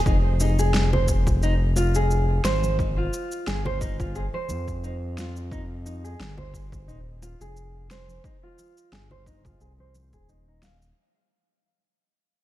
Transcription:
0.06 analog synth bass F1, nylon-string guitar D#4, kick, shaker
0.40 nylon-string guitar D#4, high conga, shaker
0.59 nylon-string guitar G#4, shaker
0.74 snare, shaker
0.93 nylon-string guitar C5, high bongo, low conga
1.08 kick, shaker
1.27 kick, high bongo, shaker
1.43 nylon-string guitar D#4, shaker
1.76 nylon-string guitar F4, high bongo, shaker
1.95 nylon-string guitar G#4, shaker
2.11 shaker
2.44 analog synth bass G#1, nylon-string guitar C5, snare, shaker
2.64 high conga, shaker
2.79 nylon-string guitar D#4, kick, shaker
2.98 nylon-string guitar F4
3.13 shaker
3.32 shaker
3.47 analog synth bass G1, nylon-string guitar G#4, snare, shaker
3.65 nylon-string guitar C5, high bongo, low conga
3.81 nylon-string guitar D#4, kick, shaker
4.00 nylon-string guitar F4, kick, high bongo, shaker
4.16 nylon-string guitar G#4, shaker
4.34 nylon-string guitar C5, high conga
4.49 analog synth bass F2, high conga, shaker
4.68 kick, shaker
4.84 nylon-string guitar D#4, shaker
5.18 nylon-string guitar F4, snare, shaker
5.36 shaker
5.52 nylon-string guitar D#4, kick, shaker
5.86 nylon-string guitar D#4, high conga, shaker
6.04 nylon-string guitar G#4, shaker
6.20 analog synth bass G1, snare, shaker
6.38 nylon-string guitar C5, high bongo, low conga
6.54 kick, shaker
6.72 kick, high bongo, shaker
6.88 analog synth bass D#1, nylon-string guitar D#4, shaker
7.22 nylon-string guitar F4, high bongo, shaker
7.41 analog synth bass F1, nylon-string guitar G#4, shaker
7.57 shaker
7.91 nylon-string guitar C5, snare, shaker
8.09 high conga, shaker
8.24 nylon-string guitar D#4, kick, shaker
8.43 nylon-string guitar F4
8.59 high conga, shaker
8.78 shaker
8.92 analog synth bass G1, nylon-string guitar G#4, snare, shaker
9.11 nylon-string guitar C5, high bongo, low conga
9.26 nylon-string guitar D#4, kick, shaker
9.45 nylon-string guitar F4, kick, high bongo, low conga, shaker
9.60 analog synth bass C2, nylon-string guitar G#4, shaker
9.79 nylon-string guitar C5, high conga
9.95 high conga, shaker
10.13 analog synth bass D#1, nylon-string guitar G#4, kick, shaker
10.29 nylon-string guitar D#4, shaker
10.48 nylon-string guitar D#4
10.62 nylon-string guitar F5, snare, high conga, shaker
10.82 shaker

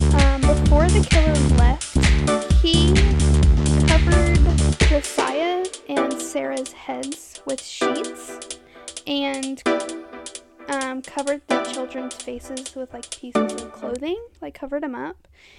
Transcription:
Already playing: wobble bass D2
0.11 closed hi-hat
0.20 kick, snare, clap, closed hi-hat, ride
0.43 wobble bass D2, synth stab A3 D4 F#4 D5, kick, clap, open hi-hat, ride
0.57 closed hi-hat
0.66 kick, closed hi-hat, ride
0.80 wobble bass D2, snare
0.89 open hi-hat, ride
1.03 closed hi-hat, ride
1.12 kick, snare, clap, closed hi-hat, ride
1.26 wobble bass D2
1.35 open hi-hat, ride
1.49 wobble bass D2, closed hi-hat
1.58 wobble bass D2, kick, closed hi-hat, ride
1.81 open hi-hat, ride
1.95 wobble bass C2, closed hi-hat
2.04 wobble bass D2, kick, snare, clap, closed hi-hat, ride
2.19 ride
2.27 synth stab A3 D4 F#4 D5, open hi-hat, ride
2.42 closed hi-hat
2.50 kick, closed hi-hat, ride
2.73 wobble bass D2, open hi-hat, ride
2.88 closed hi-hat
2.97 kick, snare, clap, closed hi-hat, ride
3.11 wobble bass D2, ride
3.20 wobble bass D2, open hi-hat, ride
3.34 closed hi-hat
3.43 kick, closed hi-hat, ride
3.57 wobble bass D2, snare
3.66 open hi-hat
3.80 closed hi-hat
3.89 wobble bass D2, kick, snare, clap, closed hi-hat, ride
4.12 wobble bass D2, synth stab A3 D4 F#4 D5, kick, clap, open hi-hat, ride
4.26 closed hi-hat
4.35 kick, closed hi-hat, ride
4.49 snare
4.58 wobble bass D2, open hi-hat, ride
4.72 closed hi-hat, ride
4.81 kick, snare, clap, closed hi-hat, ride
5.04 open hi-hat, ride
5.19 snare, closed hi-hat
5.27 closed hi-hat
5.65 closed hi-hat
5.74 closed hi-hat
5.97 synth stab B3 E4 G4 D5, closed hi-hat
6.11 closed hi-hat
6.20 closed hi-hat
6.57 closed hi-hat
6.66 closed hi-hat
7.03 closed hi-hat
7.12 closed hi-hat
7.35 closed hi-hat
7.49 closed hi-hat
7.58 closed hi-hat
7.81 synth stab B3 E4 G4 D5, closed hi-hat
7.96 closed hi-hat
8.04 closed hi-hat
8.42 closed hi-hat
8.51 closed hi-hat
8.88 closed hi-hat
8.97 closed hi-hat
9.34 closed hi-hat
9.43 closed hi-hat
9.66 synth stab B3 E4 G4 D5, closed hi-hat
9.80 closed hi-hat
9.89 closed hi-hat
10.26 closed hi-hat
10.35 closed hi-hat
10.72 closed hi-hat
10.81 closed hi-hat
11.04 closed hi-hat
11.19 closed hi-hat
11.27 closed hi-hat
11.50 synth stab B3 E4 G4 D5, closed hi-hat
11.65 closed hi-hat
11.73 closed hi-hat
12.11 closed hi-hat
12.20 closed hi-hat
12.57 closed hi-hat
12.66 closed hi-hat
13.03 closed hi-hat
13.12 closed hi-hat
13.35 synth stab A3 D4 F#4 D5, closed hi-hat
13.49 closed hi-hat
13.58 closed hi-hat

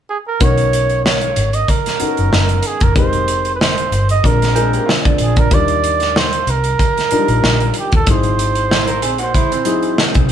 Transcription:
0.10 flugelhorn G#4
0.27 flugelhorn A#4
0.40 fingered electric bass B1, grand piano B3 C#4 D#4 F#4 A#4, flugelhorn C#5, kick, closed hi-hat
0.58 closed hi-hat
0.73 closed hi-hat
0.90 closed hi-hat
1.05 flugelhorn C#5, snare
1.21 closed hi-hat
1.36 fingered electric bass G#1, closed hi-hat
1.53 flugelhorn D#5, closed hi-hat
1.68 flugelhorn A#4, kick, closed hi-hat
1.86 snare, closed hi-hat
1.99 grand piano B3 C#4 D#4 F#4 A4, muted fingered electric bass stroke, closed hi-hat
2.07 grand piano A#4
2.17 fingered electric bass F#1, closed hi-hat
2.33 fingered electric bass F#1, snare
2.49 closed hi-hat
2.63 closed hi-hat
2.67 flugelhorn G#4
2.80 fingered electric bass F#1, flugelhorn A#4, kick, closed hi-hat
2.95 fingered electric bass F1, grand piano G#3 C4 D#4 G4 A#4, flugelhorn C5, kick, closed hi-hat
3.13 closed hi-hat
3.28 closed hi-hat
3.45 closed hi-hat
3.55 flugelhorn B4
3.61 flugelhorn C5, snare
3.78 closed hi-hat
3.92 fingered electric bass G1, closed hi-hat
4.09 flugelhorn D#5, closed hi-hat
4.23 fingered electric bass A#1, grand piano G#3 C4 D4 F4 A#4, flugelhorn A#4, kick, closed hi-hat
4.42 snare, closed hi-hat
4.55 grand piano G#3 C4 D4 F4 A#4, clean electric guitar C4 G#4, closed hi-hat
4.73 clean electric guitar A#3 G4, closed hi-hat
4.86 clean electric guitar G#3 F4, snare
5.03 fingered electric bass D2, clean electric guitar F3 D4, kick, closed hi-hat
5.18 fingered electric bass A#1, flugelhorn G#4, closed hi-hat
5.36 flugelhorn A#4, kick, closed hi-hat
5.51 fingered electric bass D#2, grand piano G3 D4 D#4 F4 A#4, flugelhorn D5, kick, closed hi-hat
5.68 closed hi-hat
5.84 closed hi-hat
6.00 snare, closed hi-hat
6.16 flugelhorn C5, snare
6.33 closed hi-hat
6.47 fingered electric bass C2, flugelhorn A#4, closed hi-hat
6.64 closed hi-hat
6.79 kick, closed hi-hat
6.97 snare, closed hi-hat
7.11 grand piano F3 D4 D#4 F4 A#4, muted fingered electric bass stroke, closed hi-hat
7.18 grand piano G3
7.28 fingered electric bass A#1, closed hi-hat
7.44 fingered electric bass A#1, snare
7.60 closed hi-hat
7.74 closed hi-hat
7.79 flugelhorn G4
7.92 fingered electric bass D#2, flugelhorn A4, kick, closed hi-hat
8.07 fingered electric bass G#1, grand piano F#3 C4 D#4 E4 G#4, flugelhorn C5, kick, closed hi-hat
8.23 closed hi-hat
8.39 closed hi-hat
8.55 closed hi-hat
8.71 clean electric guitar E4 C5, snare
8.87 clean electric guitar A#4, closed hi-hat
9.02 fingered electric bass A#1, clean electric guitar C4 G#4, closed hi-hat
9.18 clean electric guitar A#3 F#4, closed hi-hat
9.23 flugelhorn C5
9.34 clean electric guitar G#3 E4, kick, closed hi-hat
9.52 clean electric guitar E3 C4, closed hi-hat
9.65 grand piano F#3 C4 D#4 E4 G#4, closed hi-hat
9.83 closed hi-hat
9.98 snare
10.14 fingered electric bass C2, kick, closed hi-hat
10.29 open hi-hat

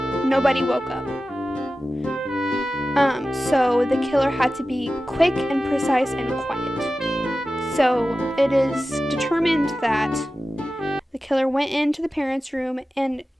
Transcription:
Already playing: tuba C2, trumpet A4
0.12 steel-string acoustic guitar C4 F4 A4
0.30 tuba F2, trumpet A4
0.59 steel-string acoustic guitar C4 F4 A4
0.79 tuba C2, trumpet A4
1.06 steel-string acoustic guitar C4 F4 A4, trumpet G4
1.28 tuba G2, trumpet F4
1.55 steel-string acoustic guitar C4 D4 G4
1.77 tuba D2
2.04 steel-string acoustic guitar C4 D4 G4, trumpet C5
2.25 tuba G2, trumpet B4
2.52 steel-string acoustic guitar B3 D4 G4
2.72 tuba D2
2.98 steel-string acoustic guitar B3 D4 G4, trumpet A4
3.20 tuba C2, trumpet G4
3.45 steel-string acoustic guitar C4 E4 G4
3.66 tuba G2
3.70 trumpet G4
3.92 steel-string acoustic guitar C4 E4 G4
4.13 tuba C2, trumpet A4
4.38 steel-string acoustic guitar C4 E4 G4
4.60 tuba G2
4.86 steel-string acoustic guitar C4 E4 G4, trumpet A4
5.08 tuba C2, trumpet G4
5.36 steel-string acoustic guitar C4 E4 G4
5.57 tuba G2
5.82 steel-string acoustic guitar C4 E4 G4
5.99 trumpet A4
6.04 tuba C2, trumpet G4
6.29 steel-string acoustic guitar C4 E4 G4, trumpet C5
6.51 tuba A#1, trumpet A4
6.76 steel-string acoustic guitar C4 E4 G4, trumpet D5
6.98 tuba A1, trumpet C5
7.23 steel-string acoustic guitar C4 E4 A4, trumpet B4
7.45 tuba E2, trumpet A4
7.72 steel-string acoustic guitar C4 E4 A4
7.83 trumpet F4
7.92 tuba A1, trumpet E4
8.19 steel-string acoustic guitar C4 E4 A4
8.41 tuba C#2
8.68 steel-string acoustic guitar C4 E4 A4, trumpet E5
8.89 tuba D2, trumpet D5
9.15 steel-string acoustic guitar D4 F#4 A4, trumpet C5
9.37 tuba A1
9.41 trumpet B4
9.64 steel-string acoustic guitar D4 F#4 A4
9.79 trumpet A4
9.86 tuba D2, trumpet F#4
10.11 steel-string acoustic guitar D4 F#4 A4
10.32 tuba A1
10.58 steel-string acoustic guitar D4 F#4 A4, trumpet A4
10.79 tuba G1, trumpet G4

